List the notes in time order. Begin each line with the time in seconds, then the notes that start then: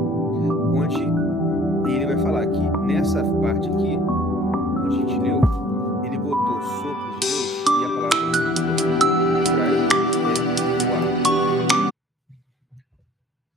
Already playing: E3 G4 D6
0.05 E2 G3 D4 G4 E5 F#5
0.50 D4 D6
0.73 G4
0.95 E4 E6, finger snap
1.17 F#6
1.40 G4
1.62 E4
1.84 D4 G4 D5 E6
2.07 G4
2.29 E4
2.52 D4
2.74 G4 D6, finger snap
2.96 E4
3.41 G4
3.63 G2 A3 B3 C#4 F#4 B4 F#5 A5 C#6
4.08 B3 C#6
4.30 F#4
4.54 C#4 D6, finger snap
4.76 E6
4.98 F#4
5.20 C#4
5.42 G4 A5 D6, kick, snare
6.32 B5
7.22 E3 B3 D4 G4 F#5, closed hi-hat, crash
7.66 D4 D6, closed hi-hat
7.89 G4
8.11 E4 E6, finger snap, closed hi-hat
8.33 F#6, closed hi-hat
8.56 G4, closed hi-hat
8.78 E4, closed hi-hat
9.01 D4 E6, closed hi-hat
9.24 G4
9.46 E4, closed hi-hat
9.68 D4
9.90 G4 D6, finger snap, closed hi-hat
10.13 E4, closed hi-hat
10.36 closed hi-hat
10.57 G4, closed hi-hat
10.80 G3 F#4, closed hi-hat
11.25 B3 C#6, closed hi-hat
11.47 F#4
11.69 C#4 D6, finger snap, closed hi-hat